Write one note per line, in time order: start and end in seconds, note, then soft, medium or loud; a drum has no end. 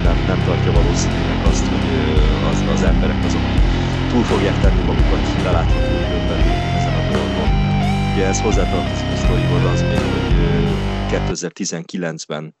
0.05 0.71 C1 loud
0.05 0.74 C2 medium
0.05 0.74 G2 loud
0.05 0.73 C3 loud
0.05 kick medium
0.05 crash medium
0.41 crash medium
0.74 1.42 F1 medium
0.74 1.44 F2 medium
0.74 1.44 C3 loud
0.74 1.44 F3 loud
0.74 kick loud
0.74 crash medium
1.11 crash medium
1.45 2.13 C1 medium
1.45 2.15 C2 medium
1.45 2.14 G2 medium
1.45 2.15 C3 loud
1.45 kick loud
1.45 crash medium
1.49 snare loud
1.82 crash medium
2.16 2.83 G1 medium
2.16 2.86 G2 loud
2.16 2.86 D3 loud
2.16 2.86 G3 loud
2.16 kick loud
2.16 crash medium
2.52 crash medium
2.87 3.54 C1 medium
2.87 3.56 C2 medium
2.87 3.57 G2 loud
2.87 3.56 C3 loud
2.87 kick loud
2.87 crash medium
3.23 crash medium
3.57 4.24 F1 loud
3.57 4.27 F2 medium
3.57 4.27 C3 loud
3.57 4.27 F3 loud
3.57 kick loud
3.57 crash medium
3.93 crash medium
4.28 4.61 D1 loud
4.28 4.63 D2 medium
4.28 4.63 A2 medium
4.28 4.63 D3 loud
4.28 snare loud
4.28 crash medium
4.63 4.97 C1 medium
4.63 4.98 C2 medium
4.63 4.98 G2 medium
4.63 4.98 C3 loud
4.63 kick loud
4.63 crash medium
4.99 5.32 D1 medium
4.99 5.33 D2 loud
4.99 5.33 A2 loud
4.99 5.34 D3 loud
4.99 kick loud
4.99 crash medium
5.34 5.67 C1 loud
5.34 5.68 C2 medium
5.34 5.68 G2 medium
5.34 5.68 C3 loud
5.34 snare medium
5.53 floor tom loud
5.69 6.37 C1 medium
5.69 6.41 C2 medium
5.69 6.41 G2 medium
5.69 6.41 C3 medium
5.69 6.07 C5 medium
5.69 kick medium
5.69 open hi-hat soft
6.04 6.39 D#5 medium
6.27 snare soft
6.39 7.08 F1 medium
6.39 7.10 F2 medium
6.39 7.10 C3 loud
6.39 7.11 F3 loud
6.39 6.94 F5 medium
6.39 kick loud
6.39 open hi-hat medium
6.94 7.10 D#5 medium
7.10 7.45 C1 medium
7.10 7.45 C2 medium
7.10 7.45 G2 medium
7.10 7.46 C3 medium
7.10 7.47 D#5 medium
7.10 open hi-hat medium
7.15 snare loud
7.45 8.50 G1 medium
7.45 8.51 G2 medium
7.45 8.52 D3 medium
7.45 8.52 G3 loud
7.45 7.81 G5 loud
7.45 kick loud
7.82 8.49 G5 loud
7.82 open hi-hat medium
8.51 9.21 C1 medium
8.51 9.23 C2 medium
8.51 9.23 G2 medium
8.51 9.22 C3 loud
8.51 8.85 F5 loud
8.51 kick medium
8.51 open hi-hat medium
8.86 9.23 D#5 medium
9.10 snare soft
9.23 9.92 F1 loud
9.23 9.94 F2 loud
9.23 9.94 C3 loud
9.23 9.94 F3 loud
9.23 9.61 D#5 medium
9.23 kick loud
9.23 open hi-hat medium
9.58 10.09 C5 medium
9.95 10.28 C1 loud
9.95 10.29 C2 medium
9.95 10.28 G2 medium
9.95 10.30 C3 medium
9.95 snare loud
9.95 open hi-hat medium
10.09 10.26 A#4 medium
10.29 11.32 G1 medium
10.29 11.32 G2 medium
10.29 11.32 D3 loud
10.29 11.32 G3 loud
10.29 kick loud
10.66 open hi-hat medium